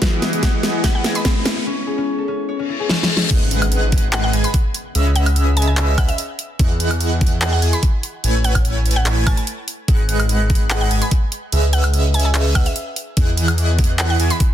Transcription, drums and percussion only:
0.02 kick, snare, closed hi-hat
0.22 snare, closed hi-hat
0.33 closed hi-hat
0.43 kick, snare, closed hi-hat
0.63 snare, closed hi-hat
0.84 kick, snare, closed hi-hat
1.04 snare, closed hi-hat
1.15 closed hi-hat
1.25 kick, snare, closed hi-hat
1.45 snare, closed hi-hat
2.89 snare
3.03 snare
3.17 snare
3.31 kick, closed hi-hat, crash
3.51 closed hi-hat
3.62 closed hi-hat, high woodblock
3.72 closed hi-hat
3.92 kick, closed hi-hat
3.98 closed hi-hat
4.13 clap, closed hi-hat
4.33 closed hi-hat
4.44 closed hi-hat
4.54 kick, closed hi-hat
4.74 closed hi-hat
4.95 closed hi-hat
5.16 closed hi-hat
5.26 closed hi-hat, high woodblock
5.36 closed hi-hat
5.57 closed hi-hat
5.62 closed hi-hat
5.77 clap, closed hi-hat
5.98 kick, closed hi-hat, high woodblock
6.09 closed hi-hat
6.18 closed hi-hat
6.39 closed hi-hat
6.59 kick, closed hi-hat
6.80 closed hi-hat
6.91 closed hi-hat, high woodblock
7.01 closed hi-hat
7.21 kick, closed hi-hat
7.27 closed hi-hat
7.42 clap, closed hi-hat
7.62 closed hi-hat
7.73 closed hi-hat
7.83 kick, closed hi-hat
8.03 closed hi-hat
8.24 closed hi-hat
8.44 closed hi-hat
8.55 kick, closed hi-hat, high woodblock
8.65 closed hi-hat
8.86 closed hi-hat
8.91 closed hi-hat
9.06 clap, closed hi-hat
9.27 kick, closed hi-hat, high woodblock
9.37 closed hi-hat
9.47 closed hi-hat
9.68 closed hi-hat
9.88 kick, closed hi-hat
10.09 closed hi-hat
10.20 closed hi-hat, high woodblock
10.29 closed hi-hat
10.50 kick, closed hi-hat
10.55 closed hi-hat
10.70 clap, closed hi-hat
10.91 closed hi-hat
11.02 closed hi-hat
11.11 kick, closed hi-hat
11.32 closed hi-hat
11.52 closed hi-hat
11.73 closed hi-hat
11.84 closed hi-hat, high woodblock
11.94 closed hi-hat
12.14 closed hi-hat
12.20 closed hi-hat
12.35 clap, closed hi-hat
12.55 kick, closed hi-hat, high woodblock
12.66 closed hi-hat
12.76 closed hi-hat
12.96 closed hi-hat
13.17 kick, closed hi-hat
13.37 closed hi-hat
13.48 closed hi-hat, high woodblock
13.58 closed hi-hat
13.79 kick, closed hi-hat
13.84 closed hi-hat
13.99 clap, closed hi-hat
14.20 closed hi-hat
14.30 closed hi-hat
14.40 kick, closed hi-hat

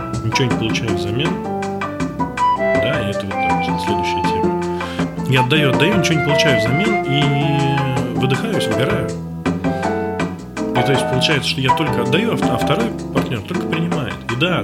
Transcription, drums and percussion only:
0.13 high conga, low conga, maracas
0.32 high conga, high timbale, maracas
0.50 high conga, high timbale, low timbale, maracas
0.69 high conga, high timbale, maracas
0.88 high conga, high timbale, maracas
1.07 high conga, maracas
1.25 high conga, high timbale, maracas
1.44 maracas
1.62 high conga, high timbale, maracas
1.81 high conga, high timbale, maracas
2.00 high conga, high timbale, maracas
2.19 high conga, maracas
2.37 high conga, high timbale, maracas
2.56 high conga, maracas
2.75 high conga, high timbale, maracas
2.93 high conga, low conga, high timbale, maracas
3.12 high conga, maracas
3.31 high conga, high timbale, maracas
3.49 high conga, high timbale, maracas
3.68 high conga, high timbale, maracas
3.87 high conga, high timbale, maracas
4.05 high conga, maracas
4.24 high conga, high timbale, maracas
4.43 maracas
4.61 high conga, high timbale, maracas
4.80 high conga, high timbale, maracas
4.99 high conga, high timbale, low timbale, maracas
5.17 high conga, maracas
5.36 high conga, high timbale, maracas
5.55 high conga, maracas
5.73 high conga, high timbale, maracas
5.92 high conga, low conga, high timbale, maracas
6.10 high conga, maracas
6.29 high conga, high timbale, maracas
6.47 high conga, high timbale, maracas
6.66 high conga, high timbale, maracas
6.84 high timbale, maracas
7.03 high conga, maracas
7.22 high conga, high timbale, maracas
7.41 maracas
7.59 high conga, high timbale, maracas
7.78 high conga, high timbale, maracas
7.96 high conga, high timbale, low timbale, maracas
8.15 high conga, maracas
8.34 high conga, high timbale, maracas
8.53 high conga, maracas
8.71 high conga, high timbale, low timbale, maracas
8.90 high conga, low conga, high timbale, maracas
9.09 high conga, maracas
9.27 high conga
9.46 high conga, high timbale, low timbale, maracas
9.64 high conga, high timbale, maracas
9.83 high conga, high timbale, maracas
10.02 high conga
10.20 high conga, high timbale, low timbale, maracas
10.39 high conga, maracas
10.57 high conga, high timbale, maracas
10.75 high conga, high timbale
10.94 high conga, high timbale, low timbale, maracas
11.13 high conga, high timbale, maracas
11.31 high conga, high timbale, maracas
11.50 high conga
11.68 high conga, high timbale, low timbale, maracas
11.87 high conga, low conga, high timbale, maracas
12.05 high conga, maracas
12.24 high conga
12.42 high conga, high timbale, low timbale, maracas
12.61 high conga, high timbale, maracas
12.80 high conga, high timbale, maracas
12.98 high conga, maracas
13.17 high conga, high timbale, low timbale, maracas
13.35 high conga, maracas
13.54 high conga, high timbale, maracas
13.73 high conga, high timbale
13.92 high conga, high timbale, low timbale, maracas
14.10 high timbale, maracas
14.29 high conga, high timbale, maracas
14.48 high conga

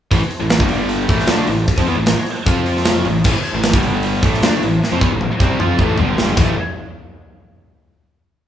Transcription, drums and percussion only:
0.11 kick, open hi-hat
0.31 open hi-hat
0.50 snare, open hi-hat
0.60 kick
0.69 open hi-hat
0.89 open hi-hat
1.09 kick, open hi-hat
1.19 snare
1.27 snare, open hi-hat
1.47 open hi-hat
1.68 kick, open hi-hat
1.78 kick
1.87 open hi-hat
2.06 snare, open hi-hat
2.26 open hi-hat
2.46 kick, open hi-hat
2.66 open hi-hat
2.77 snare
2.85 snare, open hi-hat
3.05 open hi-hat
3.24 kick, crash
3.44 open hi-hat
3.63 snare, open hi-hat
3.73 kick
3.83 open hi-hat
4.03 open hi-hat
4.23 kick, open hi-hat
4.34 snare
4.43 snare, open hi-hat
4.63 open hi-hat
4.84 snare
5.01 kick
5.21 mid tom
5.40 kick
5.60 mid tom
5.79 kick
5.98 floor tom
6.18 snare
6.37 kick, floor tom, crash

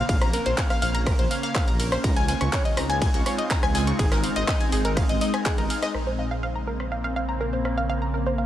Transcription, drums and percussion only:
0.09 kick, closed hi-hat, ride
0.21 cross-stick, closed hi-hat
0.33 open hi-hat, ride
0.46 closed hi-hat
0.58 kick, snare, clap, closed hi-hat, ride
0.70 cross-stick, snare, closed hi-hat
0.82 snare, open hi-hat, ride
0.95 closed hi-hat
1.07 kick, cross-stick, closed hi-hat, ride
1.19 closed hi-hat
1.31 snare, open hi-hat, ride
1.43 snare, closed hi-hat
1.54 kick, cross-stick, snare, clap, closed hi-hat, ride
1.68 closed hi-hat
1.80 open hi-hat
1.92 cross-stick, snare, closed hi-hat
2.04 kick, closed hi-hat, ride
2.16 closed hi-hat
2.28 open hi-hat, ride
2.41 cross-stick, closed hi-hat
2.52 kick, snare, clap, closed hi-hat, ride
2.65 closed hi-hat, ride
2.77 cross-stick, open hi-hat, ride
2.90 closed hi-hat
3.02 kick, closed hi-hat, ride
3.14 snare, closed hi-hat
3.26 cross-stick, open hi-hat, ride
3.39 closed hi-hat
3.50 kick, snare, clap, closed hi-hat, ride
3.63 cross-stick, closed hi-hat, ride
3.75 snare, open hi-hat, ride
3.87 closed hi-hat, ride
3.99 kick, closed hi-hat, ride
4.12 cross-stick, snare, closed hi-hat, ride
4.24 open hi-hat, ride
4.36 closed hi-hat, ride
4.48 kick, cross-stick, snare, clap, closed hi-hat, ride
4.61 snare, closed hi-hat
4.71 snare, open hi-hat, ride
4.85 closed hi-hat
4.97 kick, cross-stick, closed hi-hat, ride
5.09 closed hi-hat
5.21 snare, open hi-hat, ride
5.33 cross-stick, snare, closed hi-hat
5.45 kick, snare, clap, closed hi-hat, ride
5.58 closed hi-hat
5.70 open hi-hat
5.83 cross-stick, snare, closed hi-hat
5.94 cross-stick
6.80 cross-stick
7.65 cross-stick

